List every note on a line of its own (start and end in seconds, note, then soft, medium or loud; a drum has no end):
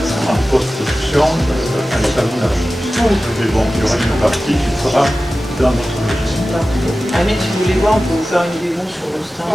0.00 0.35 D4 medium
0.00 0.34 E4 medium
0.00 0.35 A4 medium
0.09 0.33 A2 medium
0.09 0.32 E4 medium
0.09 0.32 A4 medium
0.09 0.32 D5 medium
0.09 0.32 E5 loud
0.09 open hi-hat loud
0.22 snare medium
0.22 closed hi-hat medium
0.35 0.59 C2 medium
0.35 0.53 C4 medium
0.35 0.53 E4 medium
0.35 0.53 G4 medium
0.35 2.42 G4 medium
0.35 0.70 G4 medium
0.35 0.53 C5 loud
0.35 4.49 C5 medium
0.35 2.42 E5 medium
0.35 2.42 C6 medium
0.35 kick loud
0.35 closed hi-hat medium
0.35 riser medium
0.48 closed hi-hat soft
0.61 0.73 C3 medium
0.61 open hi-hat loud
0.74 0.92 C4 medium
0.74 0.92 E4 medium
0.74 0.92 G4 medium
0.74 1.09 G4 loud
0.74 0.92 C5 loud
0.74 closed hi-hat medium
0.88 1.11 C2 medium
0.88 kick loud
0.88 clap loud
0.88 closed hi-hat medium
1.01 closed hi-hat soft
1.14 1.25 C3 medium
1.14 1.50 C4 medium
1.14 1.50 E4 medium
1.14 1.48 E4 medium
1.14 1.50 G4 medium
1.14 1.50 C5 medium
1.14 kick medium
1.14 open hi-hat loud
1.27 closed hi-hat medium
1.40 1.52 C2 loud
1.40 kick loud
1.40 closed hi-hat medium
1.40 high conga medium
1.53 1.81 C4 medium
1.53 1.81 E4 medium
1.53 1.81 G4 medium
1.53 1.76 G4 medium
1.53 1.81 C5 medium
1.53 closed hi-hat soft
1.66 1.89 C3 medium
1.66 open hi-hat loud
1.79 2.13 E4 loud
1.79 closed hi-hat medium
1.92 2.15 C2 medium
1.92 2.15 C4 medium
1.92 2.15 E4 medium
1.92 2.15 G4 medium
1.92 2.15 C5 loud
1.92 kick loud
1.92 clap loud
1.92 closed hi-hat medium
2.05 closed hi-hat soft
2.18 2.41 C3 medium
2.18 2.41 C4 loud
2.18 2.41 E4 medium
2.18 2.52 F4 medium
2.18 2.41 G4 medium
2.18 2.41 C5 loud
2.18 open hi-hat loud
2.31 closed hi-hat medium
2.44 2.67 F2 medium
2.44 2.62 A3 medium
2.44 2.62 C4 medium
2.44 2.62 F4 medium
2.44 2.62 A4 loud
2.44 8.61 A4 medium
2.44 6.58 A5 medium
2.44 4.51 C6 loud
2.44 kick loud
2.44 closed hi-hat medium
2.57 3.03 A4 medium
2.57 closed hi-hat soft
2.57 high conga medium
2.70 2.82 F1 loud
2.70 open hi-hat loud
2.83 3.01 A3 medium
2.83 3.01 C4 medium
2.83 3.01 F4 medium
2.83 3.01 A4 loud
2.83 closed hi-hat medium
2.83 high conga medium
2.96 3.20 F2 medium
2.96 kick loud
2.96 clap loud
2.96 closed hi-hat medium
3.09 3.55 G4 medium
3.09 closed hi-hat soft
3.23 3.34 F1 medium
3.23 3.59 A3 medium
3.23 3.59 C4 medium
3.23 3.59 F4 medium
3.23 3.59 A4 medium
3.23 clap soft
3.23 open hi-hat loud
3.36 closed hi-hat medium
3.49 3.60 F2 loud
3.49 kick loud
3.49 closed hi-hat medium
3.61 3.89 A3 medium
3.61 3.89 C4 medium
3.61 4.07 E4 loud
3.61 3.89 F4 medium
3.61 3.89 A4 medium
3.61 closed hi-hat soft
3.75 3.98 F1 medium
3.75 kick medium
3.75 open hi-hat loud
3.75 high conga medium
3.88 closed hi-hat medium
4.01 4.24 F2 loud
4.01 4.24 A3 medium
4.01 4.24 C4 medium
4.01 4.24 F4 medium
4.01 4.24 A4 loud
4.01 kick loud
4.01 clap loud
4.01 closed hi-hat medium
4.14 4.48 G4 loud
4.14 closed hi-hat soft
4.14 high conga medium
4.27 4.39 F1 loud
4.27 4.50 A3 loud
4.27 4.50 C4 medium
4.27 4.50 F4 medium
4.27 4.50 A4 loud
4.27 open hi-hat loud
4.40 closed hi-hat medium
4.53 4.76 D2 medium
4.53 4.70 A3 medium
4.53 4.70 D4 medium
4.53 4.70 F4 medium
4.53 4.87 F4 loud
4.53 4.70 A4 medium
4.53 6.60 D5 medium
4.53 6.60 D6 medium
4.53 kick loud
4.53 closed hi-hat medium
4.66 closed hi-hat soft
4.79 4.91 A1 loud
4.79 open hi-hat loud
4.92 5.09 A3 medium
4.92 5.09 D4 medium
4.92 5.09 F4 medium
4.92 5.26 F4 medium
4.92 5.09 A4 loud
4.92 closed hi-hat medium
5.05 5.28 D2 medium
5.05 kick loud
5.05 clap loud
5.05 closed hi-hat medium
5.18 closed hi-hat soft
5.31 5.43 A1 medium
5.31 5.67 A3 medium
5.31 5.67 D4 medium
5.31 5.65 D4 medium
5.31 5.67 F4 medium
5.31 5.67 A4 medium
5.31 kick medium
5.31 open hi-hat loud
5.44 closed hi-hat medium
5.57 5.69 D2 loud
5.57 kick loud
5.57 closed hi-hat soft
5.57 high conga medium
5.70 5.98 A3 medium
5.70 5.98 D4 medium
5.70 5.98 F4 medium
5.70 5.93 F4 medium
5.70 5.98 A4 loud
5.70 closed hi-hat soft
5.84 6.07 A1 medium
5.84 open hi-hat loud
5.97 6.31 E4 loud
5.97 closed hi-hat medium
6.09 6.33 D2 medium
6.09 6.32 A3 medium
6.09 6.32 D4 medium
6.09 6.32 F4 medium
6.09 6.32 A4 loud
6.09 kick loud
6.09 clap loud
6.09 closed hi-hat medium
6.23 closed hi-hat soft
6.35 6.59 A1 loud
6.35 6.58 A3 medium
6.35 6.58 D4 medium
6.35 6.70 E4 medium
6.35 6.58 F4 medium
6.35 6.58 A4 loud
6.35 open hi-hat loud
6.49 closed hi-hat medium
6.62 6.85 A1 medium
6.62 6.79 A3 medium
6.62 6.79 C4 medium
6.62 6.79 E4 medium
6.62 6.79 G4 medium
6.62 8.61 E5 medium
6.62 8.61 G5 medium
6.62 8.61 C6 medium
6.62 kick loud
6.62 closed hi-hat medium
6.62 noise sweep medium
6.75 7.20 G4 medium
6.75 closed hi-hat soft
6.75 high conga medium
6.88 6.99 A2 loud
6.88 open hi-hat loud
7.01 7.18 A3 medium
7.01 7.18 C4 medium
7.01 7.18 E4 medium
7.01 7.18 G4 loud
7.01 closed hi-hat medium
7.01 high conga medium
7.14 7.37 A1 medium
7.14 kick loud
7.14 clap loud
7.14 closed hi-hat medium
7.27 7.72 E4 medium
7.27 closed hi-hat soft
7.40 7.52 A2 medium
7.40 7.76 A3 medium
7.40 7.76 C4 medium
7.40 7.76 E4 medium
7.40 7.76 G4 medium
7.40 clap soft
7.40 open hi-hat loud
7.53 closed hi-hat medium
7.66 7.78 A1 loud
7.66 kick loud
7.66 closed hi-hat medium
7.79 8.07 A3 medium
7.79 8.07 C4 medium
7.79 8.18 E4 loud
7.79 8.07 E4 medium
7.79 8.07 G4 medium
7.79 closed hi-hat soft
7.92 8.15 A2 loud
7.92 kick medium
7.92 open hi-hat loud
7.92 high conga medium
8.05 closed hi-hat medium